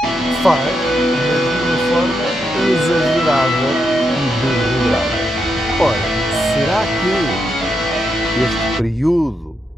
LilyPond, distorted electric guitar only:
\new Staff \with { instrumentName = "Distorted electric guitar" } { \clef bass \time 4/4 \key a \lydian \tempo 4 = 190 <e, b, e>8 <e, b, e>8 <e, b, e>8 <e, b, e>8 <e, b, e>8 <e, b, e>8 <e, b, e>8 <e, b, e>8 | <e, b, e>8 <e, b, e>8 <e, b, e>8 <e, b, e>8 <e, b, e>8 <e, b, e>8 <d a d'>8 <gis, dis gis>8 | <e, b, e>8 <e, b, e>8 <e, b, e>8 <e, b, e>8 <e, b, e>8 <e, b, e>8 <e, b, e>8 <e, b, e>8 | <e, b, e>8 <e, b, e>8 <e, b, e>8 <e, b, e>8 <e, b, e>8 <e, b, e>8 <e, b, e>8 <d a d'>8 |
<a, e a>8 <a, e a>8 <a, e a>8 <a, e a>8 <a, e a>8 <a, e a>8 <a, e a>8 <a, e a>8 | <a, e a>8 <a, e a>8 <a, e a>8 <a, e a>8 <a, e a>8 <a, e a>8 <g, d g>8 <cis gis cis'>8 | <a, e a>8 <a, e a>8 <a, e a>8 <a, e a>8 <a, e a>8 <a, e a>8 <a, e a>8 <a, e a>8 | }